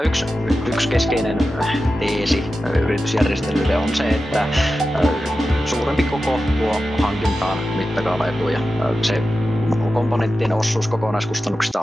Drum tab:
CC |----------------|----------------|----------------|--------------x-|
HH |--x---x---x---x-|--x---x---x---x-|--x---x---x---x-|--x---x---x-----|
SD |----o--o----o--o|----o--o----o--o|----o-------o--o|----o--o----o---|
BD |o---o---o---o---|o---o---o---o---|o---o---o---o---|o---o---o---o-o-|

CC |----------------|----------------|
HH |----------------|----------------|
SD |----------------|----------------|
BD |----------------|----------------|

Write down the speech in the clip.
yksi, yksi keskeinen teesi yritysjärjestelylle on se, että suurempi koko tuo hankintaan mittakaavaetuja. Se komponenttien osuus kokonaiskustannuksista